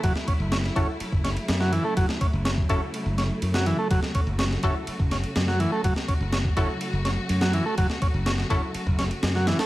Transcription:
<<
  \new Staff \with { instrumentName = "Synth stab" } { \time 4/4 \key fis \minor \tempo 4 = 124 r4. <e' fis' a'>8 r2 | r4. <e' fis' a'>8 r2 | r4. <e' fis' a'>8 r2 | r4. <e' fis' a'>8 r2 |
r4. <e' fis' a'>8 r2 | }
  \new Staff \with { instrumentName = "Transistor combo organ" } { \time 4/4 \key fis \minor fis16 r16 cis'16 r16 cis'16 r16 cis'16 r8. cis'16 r8 fis16 e16 a16 | fis16 r16 cis'16 r16 cis'16 r16 cis'16 r8. cis'16 r8 fis16 e16 a16 | fis16 r16 cis'16 r16 cis'16 r16 cis'16 r8. cis'16 r8 fis16 e16 a16 | fis16 r16 cis'16 r16 cis'16 r16 cis'16 r8. cis'16 r8 fis16 e16 a16 |
fis16 r16 cis'16 r16 cis'16 r16 cis'16 r8. cis'16 r8 fis16 e16 a16 | }
  \new Staff \with { instrumentName = "String section" } { \time 4/4 \key fis \minor << { e'1~ | e'1 | fis'1~ | fis'1~ |
fis'1 | } \\ { <cis fis a>1~ | <cis fis a>1~ | <cis fis a>1~ | <cis fis a>1~ |
<cis fis a>1 | } >> }
  \new Staff \with { instrumentName = "Fingered electric bass" } { \clef bass \time 4/4 \key fis \minor fis,,16 r8 fis,,8 r16 fis,,16 r8 fis,,8 r16 fis,8 r8 | fis,,16 r8 fis,,8 r16 fis,,16 r8 fis,,8 r16 fis,8 r8 | fis,,16 r8 fis,,8 r16 fis,,16 r8 fis,,8 r16 fis,8 r8 | fis,,16 r8 fis,,8 r16 fis,,16 r8 fis,,8 r16 fis,8 r8 |
fis,,16 r8 fis,,8 r16 fis,,16 r8 fis,,8 r16 fis,8 r8 | }
  \new DrumStaff \with { instrumentName = "Drums" } \drummode { \time 4/4 <bd cymr>16 sn16 <bd cymr>8 <cymr sn>16 sn16 <bd cymr>8 cymr16 bd16 <cymr sn>16 cymr16 <cymr sn>16 sn16 cymr8 | <bd cymr>16 sn16 <bd cymr>8 <cymr sn>16 bd16 <bd cymr>8 cymr8 <cymr sn>8 cymr16 sn16 cymr8 | <bd cymr>16 sn16 <bd cymr>8 <cymr sn>16 sn16 <bd cymr>8 cymr16 bd16 <cymr sn>16 cymr16 <cymr sn>16 sn16 cymr8 | <bd cymr>16 sn16 <bd cymr>8 <cymr sn>16 bd16 <bd cymr>8 cymr8 <cymr sn>8 cymr16 sn16 cymr8 |
<bd cymr>16 sn16 <bd cymr>8 <cymr sn>16 sn16 <bd cymr>8 cymr16 bd16 <cymr sn>16 cymr16 <cymr sn>16 sn16 <cymr sn>16 <cymr sn>16 | }
>>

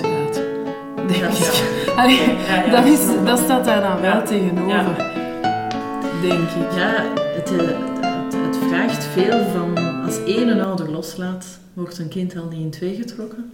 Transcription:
\new Staff \with { instrumentName = "Nylon-string guitar" } { \time 2/4 \key a \major \tempo 4 = 68 << { a'4. b'8 | cis''4 b'4 | d''4. e''8 | fis''4 e''4 |
\key d \dorian d''8 e''8 f''4 | e''8 f''8 e''4 | } \\ { \tuplet 3/2 { a,8 <a cis'>8 <a cis'>8 <a cis'>8 <a cis'>8 <a cis'>8 } | \tuplet 3/2 { a,8 <fis dis'>8 <fis dis'>8 <fis dis'>8 <fis dis'>8 <fis dis'>8 } | \tuplet 3/2 { gis,8 <b e'>8 <b e'>8 <b e'>8 <b e'>8 <b e'>8 } | \tuplet 3/2 { a,8 <a cis'>8 <a cis'>8 <a cis'>8 <a cis'>8 <a cis'>8 } |
\tuplet 3/2 { d8 <a c'>8 <a c'>8 <a c'>8 <a c'>8 <a c'>8 } | \tuplet 3/2 { d8 <gis b>8 <gis b>8 c8 <a e'>8 <a e'>8 } | } >> }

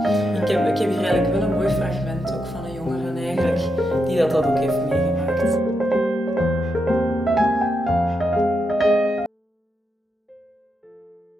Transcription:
\new Staff \with { instrumentName = "Grand piano" } { \time 3/4 \key f \minor \tempo 4 = 119 << { ees''8. c''16 f''8. ees''16 des''8. ees''16 | ees''4 e''4. r8 | c''16 des''16 c''16 bes'16 c''8. ees''16 f''16 des''16 ees''8 | des''8. c''16 des''16 c''16 bes'16 c''16 c''8. des''16 |
c''8. bes'16 c''8. e''16 aes''8 g''8 | f''8. ees''16 f''8. ees''16 ees''8. f''16 | } \\ { aes,4 <aes c' ees'>4 <bes,, f des' bes'>4 | c,4 <c c' g'>4 <c c' g'>4 | f,4 <c c' aes'>4 <c c' aes'>4 | f,4 <g bes g'>4 <g bes g'>4 |
e,4 <bes c' g'>4 <bes c' g'>4 | f,4 <aes c' aes'>4 <aes c' aes'>4 | } >> }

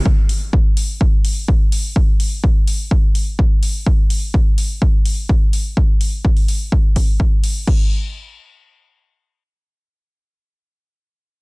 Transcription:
\new DrumStaff \with { instrumentName = "Drums" } \drummode { \time 4/4 \tempo 4 = 126 bd8 hho8 bd8 hho8 bd8 hho8 bd8 hho8 | bd8 hho8 bd8 hho8 bd8 hho8 bd8 hho8 | bd8 hho8 bd8 hho8 bd8 hho8 bd8 hho8 | bd8 hho8 bd16 hho16 hho8 bd8 <hho bd>8 bd8 hho8 |
<cymc bd>4 r4 r4 r4 | r4 r4 r4 r4 | }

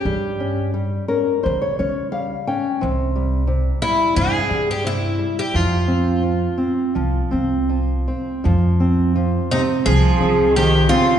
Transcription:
<<
  \new Staff \with { instrumentName = "Twelve-string acoustic guitar" } { \time 4/4 \key f \minor \tempo 4 = 86 g'4 r2. | r4. e'8 aes'8. g'16 e'8. g'16 | f'2.~ f'8 r8 | r4. ees'8 aes'4 g'8 f'8 | }
  \new Staff \with { instrumentName = "Nylon-string guitar" } { \clef bass \time 4/4 \key f \minor << { r4. bes'8 c''16 des''16 des''8 f''8 g''8 | r1 | r1 | r1 | } \\ { g8 des'8 g8 des'8 g8 des'8 g8 des'8 | c8 g8 c8 g8 c8 g8 c8 g8 | f8 c'8 f8 c'8 f8 c'8 f8 c'8 | f8 c'8 f8 c'8 f8 c'8 f8 c'8 | } >> }
  \new Staff \with { instrumentName = "Cello" } { \clef bass \time 4/4 \key f \minor r1 | r1 | r1 | r4. c8 f4 ees8 des8 | }
  \new Staff \with { instrumentName = "Upright bass" } { \clef bass \time 4/4 \key f \minor g,2 des8 des4. | c,2 g,8 g,4. | f,2 c,8 c,4. | f,2 c,8 c,4. | }
>>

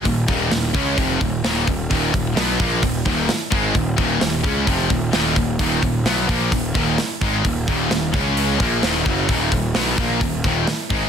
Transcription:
<<
  \new Staff \with { instrumentName = "Distorted electric guitar" } { \clef bass \time 4/4 \key ees \minor \tempo 4 = 130 <ees, bes,>8 <ees, bes, ees>8 <ees, bes,>8 <des aes des'>8 <f, c f>8 <ees, bes,>8 <ees, bes, ees>8 <ees, bes,>8 | <ees, bes, ees>8 <ees, bes,>8 <ces ges ces'>8 <bes, f bes>8 <ees, bes,>8 <ees, bes, ees>8 r8 <aes, ees aes>8 | <ees, bes,>8 <ees, bes, ees>8 <ees, bes,>8 <des aes des'>8 <f, c f>8 <ees, bes,>8 <ees, bes, ees>8 <ees, bes,>8 | <ees, bes, ees>8 <ees, bes,>8 <ces ges ces'>8 <bes, f bes>8 <ees, bes,>8 <ees, bes, ees>8 r8 <aes, ees aes>8 |
<ees, bes,>8 <ees, bes, ees>8 <ees, bes,>8 <des aes des'>4 <bes, f bes>8 <ees, bes, ees>8 <ges, des ges>8 | <ees, bes, ees>8 <ees, bes,>8 <ces ges ces'>8 <bes, f bes>8 <ees, bes,>8 <ees, bes, ees>8 r8 <aes, ees aes>8 | }
  \new Staff \with { instrumentName = "Distorted electric guitar" } { \clef bass \time 4/4 \key ees \minor <ees, bes,>8 <ees, bes, ees>8 <ees, bes,>8 <des aes des'>8 <f, c f>8 <ees, bes,>8 <ees, bes, ees>8 <ees, bes,>8 | <ees, bes, ees>8 <ees, bes,>8 <ces ges ces'>8 <bes, f bes>8 <ees, bes,>8 <ees, bes, ees>8 r8 <aes, ees aes>8 | <ees, bes,>8 <ees, bes, ees>8 <ees, bes,>8 <des aes des'>8 <f, c f>8 <ees, bes,>8 <ees, bes, ees>8 <ees, bes,>8 | <ees, bes, ees>8 <ees, bes,>8 <ces ges ces'>8 <bes, f bes>8 <ees, bes,>8 <ees, bes, ees>8 r8 <aes, ees aes>8 |
<ees, bes,>8 <ees, bes, ees>8 <ees, bes,>8 <des aes des'>4 <bes, f bes>8 <ees, bes, ees>8 <ges, des ges>8 | <ees, bes, ees>8 <ees, bes,>8 <ces ges ces'>8 <bes, f bes>8 <ees, bes,>8 <ees, bes, ees>8 r8 <aes, ees aes>8 | }
  \new Staff \with { instrumentName = "Distorted electric guitar" } { \clef bass \time 4/4 \key ees \minor <ees, bes,>8 <ees, bes, ees>8 <ees, bes,>8 <des aes des'>8 <f, c f>8 <ees, bes,>8 <ees, bes, ees>8 <ees, bes,>8 | <ees, bes, ees>8 <ees, bes,>8 <ces ges ces'>8 <bes, f bes>8 <ees, bes,>8 <ees, bes, ees>8 r8 <aes, ees aes>8 | <ees, bes,>8 <ees, bes, ees>8 <ees, bes,>8 <des aes des'>8 <f, c f>8 <ees, bes,>8 <ees, bes, ees>8 <ees, bes,>8 | <ees, bes, ees>8 <ees, bes,>8 <ces ges ces'>8 <bes, f bes>8 <ees, bes,>8 <ees, bes, ees>8 r8 <aes, ees aes>8 |
<ees, bes,>8 <ees, bes, ees>8 <ees, bes,>8 <des aes des'>4 <bes, f bes>8 <ees, bes, ees>8 <ges, des ges>8 | <ees, bes, ees>8 <ees, bes,>8 <ces ges ces'>8 <bes, f bes>8 <ees, bes,>8 <ees, bes, ees>8 r8 <aes, ees aes>8 | }
  \new Staff \with { instrumentName = "Picked electric bass" } { \clef bass \time 4/4 \key ees \minor ees,,8 ees,,8 ees,,8 des,8 f,,8 ees,,8 ees,,8 ees,,8 | ees,,8 ees,,8 ces,8 bes,,8 ees,,8 ees,,8 r8 aes,,8 | ees,,8 ees,,8 ees,,8 des,8 f,,8 ees,,8 ees,,8 ees,,8 | ees,,8 ees,,8 ces,8 bes,,8 ees,,8 ees,,8 r8 aes,,8 |
ees,,8 ees,,8 ees,,8 des,4 bes,,8 ees,,8 ges,,8 | ees,,8 ees,,8 ces,8 bes,,8 ees,,8 ees,,8 r8 aes,,8 | }
  \new DrumStaff \with { instrumentName = "Drums" } \drummode { \time 4/4 <hho bd>8 <hho bd>8 <hho sn>8 <hho bd>8 <hho bd>8 <hho bd>8 <hho sn>8 <hho bd>8 | <hho bd>8 <hho bd>8 <hho sn>8 <hho bd>8 <hho bd>8 <hho bd>8 <hho sn>8 <hho bd>8 | <hho bd>8 <hho bd>8 <hho sn>8 <hho bd>8 <hho bd>8 <hho bd>8 <hho sn>8 <hho bd>8 | <hho bd>8 <hho bd>8 <hho sn>8 <hho bd>8 <hho bd>8 <hho bd>8 <hho sn>8 <hho bd>8 |
<hho bd>8 <hho bd>8 <hho sn>8 <hho bd>8 hho8 <hho bd>8 <hho sn>8 <hho bd>8 | <hho bd>8 <hho bd>8 <hho sn>8 bd8 <hho bd>8 <hho bd>8 <hho sn>8 <hho bd>8 | }
>>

